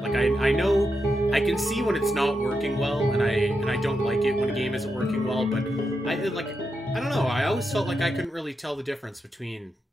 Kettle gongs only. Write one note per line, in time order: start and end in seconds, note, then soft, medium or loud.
0.00 0.51 C#3 soft
0.05 1.49 G#4 medium
0.10 3.00 C#2 medium
0.55 0.63 D4 soft
1.53 1.61 D4 medium
2.03 3.47 G#4 medium
2.52 2.60 D4 soft
3.01 4.46 G#2 medium
3.51 3.59 D4 soft
4.00 5.49 G#4 medium
4.51 4.59 D4 soft
5.02 6.56 D3 medium
5.54 5.62 D4 soft
6.07 6.60 D4 medium
6.61 6.69 D4 medium
7.16 8.25 G#2 medium
7.71 7.79 D4 soft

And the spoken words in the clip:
Like, I, I know I can see when it's not working well, and I and I don't like it when a game isn't working well. But I like I don't know. I always felt like I couldn't really tell the difference between